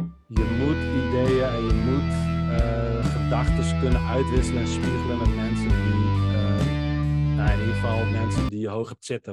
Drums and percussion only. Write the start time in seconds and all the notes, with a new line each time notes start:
0.37 kick, open hi-hat
0.81 open hi-hat
1.25 snare, open hi-hat
1.70 kick, open hi-hat
2.15 open hi-hat
2.58 kick, open hi-hat
3.03 snare, open hi-hat
3.47 kick, open hi-hat
3.92 kick, open hi-hat
4.37 kick, open hi-hat
4.81 snare, open hi-hat
5.25 kick, open hi-hat
5.70 kick, open hi-hat
6.14 snare, open hi-hat
6.58 snare, open hi-hat
7.03 open hi-hat
7.48 kick, open hi-hat
7.92 open hi-hat
8.36 snare, open hi-hat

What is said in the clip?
je moet ideeën en je moet uh, gedachten kunnen uitwisselen en spiegelen met mensen die, uh, nou in ieder geval mensen die je hoog hebt zitten.